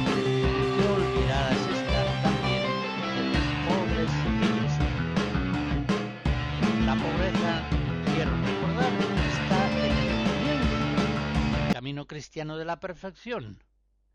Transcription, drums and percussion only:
0.06 snare loud
0.06 open hi-hat medium
0.25 open hi-hat medium
0.43 kick loud
0.43 crash medium
0.62 open hi-hat medium
0.79 snare loud
0.79 open hi-hat medium
0.99 open hi-hat medium
1.16 kick loud
1.16 open hi-hat medium
1.34 kick medium
1.34 open hi-hat medium
1.51 snare loud
1.51 open hi-hat medium
1.71 open hi-hat medium
1.89 kick loud
1.89 open hi-hat medium
2.07 open hi-hat medium
2.25 snare loud
2.25 open hi-hat medium
2.43 open hi-hat medium
3.34 kick loud
3.34 crash loud
3.34 crash medium
3.61 snare soft
3.70 snare loud
3.70 crash medium
3.88 kick loud
3.88 snare soft
4.08 crash medium
4.26 kick medium
4.42 snare loud
4.42 crash medium
4.80 kick loud
4.80 crash medium
5.17 snare loud
5.17 crash medium
5.35 kick medium
5.53 crash medium
5.71 kick medium
5.89 snare loud
5.89 crash medium
6.25 kick loud
6.25 crash medium
6.63 snare loud
6.63 crash medium
6.80 kick loud
6.80 snare soft
6.99 crash medium
7.17 kick medium
7.35 snare loud
7.35 crash medium
7.71 kick loud
7.71 crash medium
8.07 snare loud
8.07 crash medium
8.26 kick loud
8.45 snare medium
8.80 snare loud
8.99 snare loud
9.17 kick loud
9.17 crash loud
9.17 crash medium
9.35 crash medium
9.51 snare loud
9.51 crash medium
9.72 crash medium
9.90 kick loud
9.90 crash medium
10.08 kick medium
10.08 crash medium
10.26 snare loud
10.26 crash medium
10.45 crash medium
10.62 kick loud
10.62 crash medium
10.81 crash medium
10.98 snare loud
10.98 crash medium
11.16 crash medium
11.34 kick loud
11.34 crash medium
11.53 kick medium
11.53 crash medium

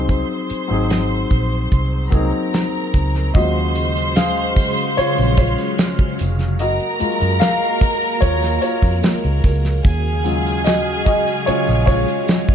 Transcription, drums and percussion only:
0.09 kick loud
0.09 closed hi-hat medium
0.50 closed hi-hat medium
0.90 snare loud
0.90 closed hi-hat medium
1.31 kick medium
1.31 closed hi-hat medium
1.72 kick medium
1.72 closed hi-hat medium
2.12 kick medium
2.12 closed hi-hat medium
2.54 snare loud
2.54 closed hi-hat medium
2.94 kick medium
2.94 closed hi-hat medium
3.15 snare soft
3.35 kick loud
3.35 closed hi-hat medium
3.35 tambourine soft
3.75 closed hi-hat medium
3.75 tambourine soft
3.96 closed hi-hat soft
3.96 tambourine soft
4.16 snare loud
4.16 closed hi-hat loud
4.16 tambourine medium
4.56 kick medium
4.56 open hi-hat medium
4.56 tambourine medium
4.77 closed hi-hat soft
4.77 tambourine soft
4.97 closed hi-hat medium
5.18 closed hi-hat soft
5.18 tambourine soft
5.37 kick medium
5.37 closed hi-hat medium
5.37 tambourine soft
5.58 closed hi-hat soft
5.78 snare loud
5.78 closed hi-hat medium
5.78 tambourine medium
5.99 kick medium
6.19 closed hi-hat medium
6.19 tambourine soft
6.39 snare soft
6.39 closed hi-hat soft
6.39 tambourine soft
6.59 closed hi-hat medium
6.59 tambourine soft
6.80 closed hi-hat soft
7.00 closed hi-hat medium
7.00 tambourine soft
7.21 closed hi-hat soft
7.21 tambourine soft
7.41 snare loud
7.41 closed hi-hat medium
7.41 tambourine medium
7.81 kick loud
7.81 closed hi-hat medium
7.81 tambourine medium
8.02 closed hi-hat soft
8.22 kick medium
8.22 closed hi-hat medium
8.43 snare soft
8.43 closed hi-hat soft
8.43 tambourine soft
8.62 closed hi-hat medium
8.62 tambourine soft
8.82 kick medium
8.82 closed hi-hat soft
8.82 tambourine soft
9.03 snare loud
9.03 closed hi-hat medium
9.03 tambourine medium
9.24 closed hi-hat soft
9.44 kick medium
9.44 closed hi-hat medium
9.44 tambourine medium
9.64 snare soft
9.64 closed hi-hat soft
9.64 tambourine soft
9.84 kick loud
9.84 closed hi-hat medium
9.84 tambourine soft
10.25 closed hi-hat medium
10.25 tambourine soft
10.45 closed hi-hat soft
10.45 tambourine soft
10.65 snare loud
10.65 closed hi-hat loud
10.65 tambourine medium
11.06 kick medium
11.06 closed hi-hat medium
11.06 tambourine medium
11.27 closed hi-hat medium
11.27 tambourine soft
11.47 closed hi-hat medium
11.67 closed hi-hat soft
11.67 tambourine soft
11.87 kick medium
11.87 closed hi-hat medium
11.87 tambourine soft
12.08 closed hi-hat soft
12.08 tambourine soft
12.28 snare loud
12.28 closed hi-hat medium
12.28 tambourine medium
12.48 kick medium
12.48 closed hi-hat soft

